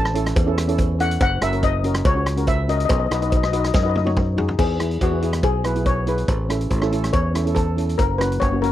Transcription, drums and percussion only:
0.05 cross-stick
0.15 closed hi-hat
0.26 cross-stick, closed hi-hat
0.36 kick, closed hi-hat, cowbell
0.58 cross-stick, closed hi-hat
0.69 closed hi-hat
0.78 kick, closed hi-hat, cowbell
1.00 closed hi-hat
1.11 closed hi-hat
1.21 kick, closed hi-hat, cowbell
1.42 cross-stick, closed hi-hat
1.53 closed hi-hat
1.63 kick, closed hi-hat, cowbell
1.84 closed hi-hat
1.94 cross-stick, closed hi-hat
2.05 kick, closed hi-hat, cowbell
2.26 cross-stick, closed hi-hat
2.37 closed hi-hat
2.47 kick, closed hi-hat, cowbell
2.69 closed hi-hat
2.80 closed hi-hat
2.89 kick, closed hi-hat, cowbell
3.11 cross-stick, closed hi-hat
3.22 closed hi-hat
3.32 kick, closed hi-hat, cowbell
3.43 cross-stick
3.53 closed hi-hat
3.64 cross-stick, closed hi-hat
3.74 kick, snare, cowbell
3.95 high tom
4.07 high tom
4.17 kick, mid tom, cowbell
4.38 floor tom
4.48 floor tom
4.59 kick, crash, cowbell
4.80 cross-stick, closed hi-hat
4.91 closed hi-hat
5.01 kick, closed hi-hat, cowbell
5.22 closed hi-hat
5.33 cross-stick, closed hi-hat
5.43 kick, closed hi-hat, cowbell
5.64 cross-stick, closed hi-hat
5.76 closed hi-hat
5.86 kick, closed hi-hat, cowbell
6.07 closed hi-hat
6.18 closed hi-hat
6.28 kick, closed hi-hat, cowbell
6.50 cross-stick, closed hi-hat
6.61 closed hi-hat
6.71 kick, closed hi-hat, cowbell
6.82 cross-stick
6.92 closed hi-hat
7.04 cross-stick, closed hi-hat
7.13 kick, closed hi-hat, cowbell
7.35 cross-stick, closed hi-hat
7.47 closed hi-hat
7.56 kick, closed hi-hat, cowbell
7.78 closed hi-hat
7.89 closed hi-hat
7.99 kick, closed hi-hat, cowbell
8.21 cross-stick, closed hi-hat
8.32 closed hi-hat
8.42 kick, closed hi-hat, cowbell
8.63 closed hi-hat

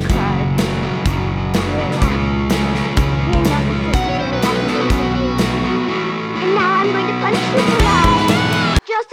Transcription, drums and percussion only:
0.10 kick, closed hi-hat
0.58 snare, closed hi-hat
1.06 kick, closed hi-hat
1.53 snare, closed hi-hat
1.91 snare
2.02 kick, closed hi-hat
2.49 snare, closed hi-hat
2.75 snare
2.97 kick, closed hi-hat
3.33 kick
3.44 snare, closed hi-hat
3.94 kick, closed hi-hat
4.42 snare, closed hi-hat
4.67 snare
4.90 kick, closed hi-hat
5.38 snare, closed hi-hat
7.33 snare
7.57 snare
7.68 snare
7.79 kick, crash
8.04 kick, ride
8.17 snare
8.28 snare, ride
8.52 ride

